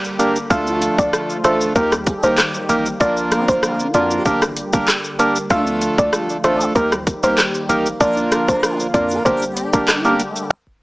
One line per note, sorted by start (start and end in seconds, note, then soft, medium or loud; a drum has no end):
0.00 0.48 D3 medium
0.00 0.49 G3 medium
0.00 0.47 A#3 medium
0.00 0.49 G4 medium
0.05 shaker medium
0.19 0.38 A#3 medium
0.19 0.38 D4 medium
0.19 0.38 G4 medium
0.19 0.38 A#4 medium
0.19 closed hi-hat medium
0.19 shaker medium
0.36 shaker medium
0.50 0.89 D2 loud
0.50 1.74 D3 medium
0.50 1.74 F3 medium
0.50 1.37 A3 loud
0.50 1.74 A3 medium
0.50 1.37 D4 medium
0.50 1.37 F4 medium
0.50 1.74 F4 medium
0.50 1.37 A4 loud
0.50 0.65 F5 loud
0.50 kick loud
0.50 shaker medium
0.67 shaker soft
0.82 closed hi-hat medium
0.82 shaker medium
0.98 1.10 D2 medium
0.98 1.11 D5 medium
0.98 kick medium
0.98 shaker medium
1.13 cross-stick loud
1.13 shaker medium
1.30 shaker medium
1.44 1.69 A1 loud
1.44 1.73 A3 medium
1.44 1.73 D4 medium
1.44 1.73 F4 medium
1.44 1.73 A4 medium
1.44 1.59 C5 medium
1.44 cross-stick medium
1.44 closed hi-hat medium
1.44 shaker soft
1.61 shaker medium
1.75 2.14 D#2 loud
1.75 2.99 D#3 medium
1.75 2.99 G3 medium
1.75 1.94 A#3 loud
1.75 5.47 A#3 medium
1.75 1.94 D#4 medium
1.75 2.99 G4 medium
1.75 1.94 G4 medium
1.75 1.90 A#4 medium
1.75 1.94 A#4 loud
1.75 kick medium
1.75 shaker medium
1.92 cross-stick loud
1.92 shaker medium
2.07 kick medium
2.07 closed hi-hat medium
2.07 shaker medium
2.23 2.35 C2 medium
2.23 2.40 A#3 medium
2.23 2.40 D#4 medium
2.23 2.40 G4 medium
2.23 2.40 A#4 medium
2.23 2.36 C5 medium
2.23 shaker medium
2.38 cross-stick medium
2.38 clap loud
2.38 shaker medium
2.54 shaker medium
2.69 2.94 A1 loud
2.69 2.88 A#3 medium
2.69 2.88 D#4 medium
2.69 2.88 G4 medium
2.69 2.88 A#4 medium
2.69 closed hi-hat medium
2.69 shaker medium
2.86 shaker medium
3.00 3.39 A#1 loud
3.00 6.72 D3 medium
3.00 4.24 F3 medium
3.00 3.87 A#3 loud
3.00 3.87 D4 medium
3.00 3.87 F4 medium
3.00 4.24 F4 medium
3.00 3.87 A#4 loud
3.00 3.15 D5 loud
3.00 kick loud
3.00 shaker medium
3.17 shaker medium
3.32 cross-stick medium
3.32 closed hi-hat medium
3.32 shaker medium
3.48 3.60 A#1 loud
3.48 3.61 C5 medium
3.48 kick medium
3.48 shaker medium
3.63 cross-stick loud
3.63 shaker medium
3.80 shaker medium
3.94 4.19 F2 loud
3.94 4.23 A#3 medium
3.94 4.23 D4 medium
3.94 4.23 F4 medium
3.94 4.23 A#4 medium
3.94 4.09 D5 medium
3.94 closed hi-hat medium
3.94 shaker medium
4.11 shaker medium
4.25 4.64 G1 loud
4.25 5.49 G3 medium
4.25 4.44 A#3 loud
4.25 4.44 D4 medium
4.25 5.49 G4 medium
4.25 4.44 G4 medium
4.25 4.44 A#4 loud
4.25 kick medium
4.25 shaker medium
4.42 cross-stick loud
4.42 shaker medium
4.57 closed hi-hat medium
4.57 shaker medium
4.73 4.85 G1 medium
4.73 4.90 A#3 medium
4.73 4.90 D4 medium
4.73 4.90 G4 medium
4.73 4.90 A#4 medium
4.73 kick loud
4.73 shaker medium
4.88 cross-stick medium
4.88 clap loud
4.88 shaker medium
5.04 shaker soft
5.19 5.38 A#3 medium
5.19 5.38 D4 medium
5.19 5.38 G4 medium
5.19 5.34 A#4 medium
5.19 5.38 A#4 medium
5.19 closed hi-hat medium
5.19 shaker medium
5.36 shaker medium
5.50 5.89 D2 loud
5.50 6.74 F3 medium
5.50 6.37 A3 loud
5.50 6.74 A3 medium
5.50 6.37 D4 loud
5.50 6.74 F4 medium
5.50 6.37 F4 medium
5.50 6.37 A4 loud
5.50 5.65 F5 loud
5.50 kick loud
5.50 shaker medium
5.67 shaker soft
5.81 closed hi-hat medium
5.81 shaker medium
5.98 6.10 D2 loud
5.98 6.11 D5 medium
5.98 kick medium
5.98 shaker medium
6.13 cross-stick loud
6.13 shaker medium
6.30 shaker medium
6.44 6.69 A1 loud
6.44 6.73 A3 medium
6.44 6.73 D4 medium
6.44 6.73 F4 medium
6.44 6.73 A4 medium
6.44 6.58 C5 medium
6.44 cross-stick medium
6.44 closed hi-hat medium
6.44 shaker soft
6.61 shaker medium
6.75 7.14 D#2 loud
6.75 7.99 D#3 medium
6.75 7.99 G3 medium
6.75 6.94 A#3 loud
6.75 10.47 A#3 medium
6.75 6.94 D#4 medium
6.75 7.99 G4 medium
6.75 6.94 G4 medium
6.75 6.90 A#4 medium
6.75 6.94 A#4 loud
6.75 kick medium
6.75 shaker medium
6.92 cross-stick loud
6.92 shaker medium
7.07 kick medium
7.07 closed hi-hat medium
7.07 shaker medium
7.23 7.35 C2 medium
7.23 7.40 A#3 medium
7.23 7.40 D#4 medium
7.23 7.40 G4 medium
7.23 7.40 A#4 medium
7.23 7.36 C5 medium
7.23 shaker medium
7.38 cross-stick medium
7.38 clap loud
7.38 shaker medium
7.54 shaker medium
7.69 7.94 A1 loud
7.69 7.88 A#3 medium
7.69 7.88 D#4 medium
7.69 7.88 G4 medium
7.69 7.88 A#4 medium
7.69 closed hi-hat medium
7.69 shaker medium
7.86 shaker medium
8.00 8.39 A#1 loud
8.00 10.51 D3 medium
8.00 9.24 F3 medium
8.00 8.87 A#3 loud
8.00 8.87 D4 medium
8.00 9.24 F4 medium
8.00 8.87 F4 medium
8.00 8.87 A#4 loud
8.00 8.15 D5 loud
8.00 kick loud
8.00 shaker medium
8.17 shaker medium
8.32 cross-stick loud
8.32 closed hi-hat medium
8.32 shaker medium
8.48 8.60 A#1 loud
8.48 8.61 C5 medium
8.48 kick medium
8.48 shaker medium
8.63 cross-stick loud
8.63 shaker medium
8.80 shaker medium
8.94 9.19 F2 loud
8.94 9.23 A#3 medium
8.94 9.23 D4 medium
8.94 9.23 F4 medium
8.94 9.23 A#4 medium
8.94 9.08 D5 medium
8.94 kick loud
8.94 closed hi-hat medium
8.94 shaker soft
9.11 shaker medium
9.25 9.64 G1 loud
9.25 10.49 G3 medium
9.25 9.44 A#3 medium
9.25 9.44 D4 medium
9.25 10.49 G4 medium
9.25 9.44 G4 medium
9.25 9.44 A#4 loud
9.25 9.40 C5 medium
9.25 kick medium
9.25 shaker medium
9.42 shaker medium
9.57 closed hi-hat medium
9.57 shaker medium
9.73 9.85 G1 medium
9.73 9.90 A#3 medium
9.73 9.90 D4 medium
9.73 9.90 G4 medium
9.73 9.86 A#4 medium
9.73 9.90 A#4 medium
9.73 kick loud
9.73 shaker medium
9.88 cross-stick loud
9.88 clap medium
9.88 shaker medium
10.05 10.22 A#3 medium
10.05 10.22 D4 medium
10.05 10.22 G4 medium
10.05 10.22 A#4 medium
10.05 shaker medium
10.20 closed hi-hat medium
10.20 shaker medium
10.36 shaker medium